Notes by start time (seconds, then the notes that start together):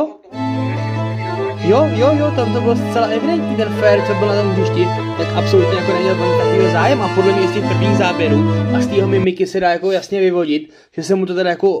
0.33 A2 C4 A4 E5 A5
0.55 C5 E5 A5
0.75 D4 A4 E5 A5
0.96 E4 C5 E5 A5
1.16 A4 E5 A5
1.28 F4
1.37 G4 C5 E5 A5
1.57 G#2 G#4 E5 G#5
1.77 B4 E5 G#5
1.88 E4
1.96 D4 G#4 E5 G#5
2.16 E4 B4 E5 G#5
2.36 G#4 E5 G#5
2.56 B3 B4 E5 G#5
2.77 D4 G#4 D5 E5
2.97 B4 D5 E5
3.17 E4 G#4 D5 E5
3.38 G#4 B4 D5 E5
3.56 G#4 D5 E5
3.68 A4
3.76 B4 D5 E5
3.96 A2 A4 C5 E5 A5
4.15 C5 E5 A5
4.28 A4
4.36 G4 A4 E5 A5
4.56 A4 C5 E5 A5
4.76 A4 E5 A5
4.95 E4 C5 E5 A5
5.15 G#2 G#4 D5 E5
5.37 D5 E5
5.57 B4 D5 E5
5.70 D5
5.77 A2 C5 E5 A5
5.98 C5 E5 A5
6.18 B4 C5 E5 A5
6.38 A2 A4 D5 F5 A5
6.59 D5 F5 A5
6.79 G4 D5 F5 A5
6.99 A2 F4 D5 F5 A5
7.20 D5 F5 A5
7.39 D5 F5 A5
7.61 A2 C4 C5 E5 A5
7.82 C5 E5 A5
8.03 D4 C5 E5 A5
8.24 G#2 E4 B4 D5 E5
8.45 B4 D5 E5
8.57 D4
8.66 B3 B4 D5 E5
8.88 A2 C4 C5 E5
9.09 C5 E5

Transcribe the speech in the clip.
toho, toho sudí ještě vysloveně dotlačí. Jo, jo, jo, tam to bylo zcela evidentní, ten fair, co byl na tom hřišti, tak absolutně jako neměl o nic takového zájem a podle mě z těch prvních záběrů a z tého mimiky se dá jako jasně vyvodit, že se mu to teda jako